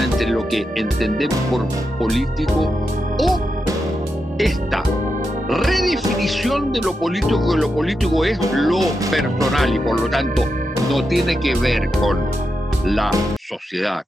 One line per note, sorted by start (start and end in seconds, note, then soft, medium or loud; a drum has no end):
0.00 0.10 A#3 medium
0.00 0.14 D4 medium
0.00 0.13 F4 medium
0.00 0.13 A#4 medium
0.10 1.26 D#2 medium
0.10 1.28 D#3 medium
0.10 1.26 D#3 medium
0.10 1.26 F3 soft
0.10 2.45 G3 medium
0.10 1.26 G3 soft
0.10 1.10 A#3 medium
0.10 2.46 A#3 medium
0.10 1.10 D#4 medium
0.10 1.11 G4 medium
0.10 1.29 D5 medium
0.10 1.11 D5 medium
0.10 1.26 D5 medium
0.10 kick medium
0.10 closed hi-hat medium
0.51 closed hi-hat soft
0.84 0.91 C5 medium
0.91 1.32 A#4 medium
0.91 kick medium
0.91 closed hi-hat medium
1.29 2.05 C2 medium
1.29 2.44 C3 medium
1.29 2.47 E3 medium
1.29 1.84 E3 soft
1.29 2.28 A#3 medium
1.29 1.84 A#3 soft
1.29 3.64 C4 medium
1.29 2.29 E4 medium
1.29 2.29 G4 medium
1.29 2.29 C5 medium
1.29 1.50 C5 medium
1.29 snare medium
1.29 closed hi-hat medium
1.33 1.84 D4 medium
1.70 2.52 A#4 medium
1.70 snare soft
1.70 closed hi-hat soft
2.09 2.45 E1 medium
2.09 closed hi-hat medium
2.46 3.63 F1 medium
2.46 3.66 F3 medium
2.46 3.46 G#3 medium
2.46 3.66 G#3 medium
2.46 3.63 G#3 soft
2.46 3.47 D#4 medium
2.46 7.17 D#4 medium
2.46 3.63 D#4 medium
2.46 3.47 F4 medium
2.46 3.63 G4 soft
2.46 3.47 C5 medium
2.46 kick medium
2.46 closed hi-hat medium
2.51 2.68 G#4 medium
2.88 closed hi-hat soft
2.92 3.71 G#4 medium
3.27 kick medium
3.27 closed hi-hat medium
3.65 4.41 D#2 medium
3.65 4.81 D#3 medium
3.65 4.81 F3 soft
3.65 4.83 G3 medium
3.65 4.82 G3 soft
3.65 4.65 A#3 medium
3.65 4.84 A#3 medium
3.65 4.83 C#4 medium
3.65 4.81 C#4 medium
3.65 4.65 D#4 medium
3.65 4.05 F4 medium
3.65 4.66 G4 medium
3.65 3.73 C5 medium
3.65 snare medium
3.65 closed hi-hat medium
3.74 4.69 C#5 medium
4.06 closed hi-hat soft
4.46 4.82 G1 medium
4.46 4.87 A#4 medium
4.46 kick medium
4.46 closed hi-hat medium
4.85 6.03 G#1 medium
4.85 6.00 G#2 soft
4.85 5.84 G#3 medium
4.85 6.00 A#3 soft
4.85 7.19 C4 medium
4.85 6.00 C4 medium
4.85 5.84 D#4 medium
4.85 5.99 G4 soft
4.85 5.85 G4 medium
4.85 4.93 B4 medium
4.85 5.26 C5 medium
4.85 kick medium
4.85 closed hi-hat medium
4.93 5.88 C5 medium
5.24 5.99 A#4 medium
5.24 closed hi-hat soft
5.64 kick medium
5.64 closed hi-hat medium
6.02 6.78 F1 medium
6.02 7.02 G#3 medium
6.02 7.02 D#4 medium
6.02 7.03 G4 medium
6.02 6.20 G#4 medium
6.02 6.11 C5 soft
6.02 snare medium
6.02 closed hi-hat medium
6.12 7.07 D5 medium
6.43 7.25 G4 medium
6.43 closed hi-hat medium
6.82 7.19 A1 medium
6.82 closed hi-hat medium
7.21 8.36 A#1 medium
7.21 8.37 A#2 medium
7.21 7.74 D3 soft
7.21 7.74 G#3 soft
7.21 8.21 G#3 medium
7.21 8.38 A#3 medium
7.21 7.75 C4 medium
7.21 8.38 D4 medium
7.21 8.21 D4 medium
7.21 9.55 F4 medium
7.21 8.21 F4 medium
7.21 7.60 F4 medium
7.21 kick medium
7.21 closed hi-hat medium
7.25 7.30 A4 medium
7.31 8.25 A#4 medium
7.61 closed hi-hat soft
8.01 8.20 G#4 medium
8.01 kick medium
8.01 closed hi-hat medium
8.21 8.30 G#4 medium
8.39 9.15 G1 medium
8.39 9.54 G2 medium
8.39 9.54 F3 soft
8.39 9.38 G#3 medium
8.39 9.55 G#3 soft
8.39 9.57 B3 medium
8.39 9.55 B3 medium
8.39 9.39 F4 medium
8.39 9.57 G4 medium
8.39 9.39 G4 medium
8.39 8.82 G4 medium
8.39 9.40 B4 medium
8.39 snare soft
8.79 9.00 F4 medium
8.79 snare medium
9.00 9.18 G4 medium
9.00 snare medium
9.19 9.55 B1 medium
9.19 10.01 B4 medium
9.19 floor tom medium
9.41 snare medium
9.57 10.72 C2 medium
9.57 10.72 C3 medium
9.57 10.73 D#3 soft
9.57 11.92 G3 medium
9.57 10.56 A#3 medium
9.57 11.92 C4 medium
9.57 9.65 D4 soft
9.57 10.75 D#4 medium
9.57 10.57 G4 medium
9.57 9.96 A#4 soft
9.57 10.58 C5 medium
9.57 10.74 D5 medium
9.57 kick medium
9.57 closed hi-hat medium
9.65 10.60 D#4 medium
9.97 10.18 A#4 medium
9.97 closed hi-hat soft
10.19 10.93 C5 medium
10.36 kick medium
10.36 closed hi-hat medium
10.75 11.51 C2 medium
10.75 11.90 C3 medium
10.75 11.91 E3 medium
10.75 11.74 A#3 medium
10.75 11.91 A#3 soft
10.75 11.91 D4 medium
10.75 10.82 D#4 soft
10.75 11.93 E4 medium
10.75 11.75 G4 medium
10.75 11.75 C5 medium
10.75 snare loud
10.75 closed hi-hat medium
10.82 11.78 E4 medium
11.15 11.36 A#4 medium
11.15 snare soft
11.15 closed hi-hat soft
11.35 11.48 C5 medium
11.47 11.55 B4 medium
11.54 11.91 E1 medium
11.54 12.28 C5 medium
11.54 closed hi-hat medium
11.92 13.08 F1 medium
11.92 13.37 F3 medium
11.92 12.92 G#3 medium
11.92 12.46 G#3 soft
11.92 13.37 G#3 medium
11.92 13.37 C4 medium
11.92 12.93 D#4 medium
11.92 12.46 D#4 medium
11.92 13.37 D#4 medium
11.92 12.93 F4 medium
11.92 12.45 G4 medium
11.92 12.93 C5 medium
11.92 kick medium
11.92 closed hi-hat medium
12.27 12.34 A#4 medium
12.32 12.73 G#4 medium
12.32 closed hi-hat soft
12.71 12.92 G4 medium
12.71 kick medium
12.71 closed hi-hat medium
12.94 13.13 F4 medium
13.10 13.37 F1 medium
13.10 13.37 G#3 medium
13.10 13.37 D#4 medium
13.10 13.37 F4 medium
13.10 13.33 G#4 medium
13.10 13.37 C5 medium
13.10 snare loud
13.10 closed hi-hat medium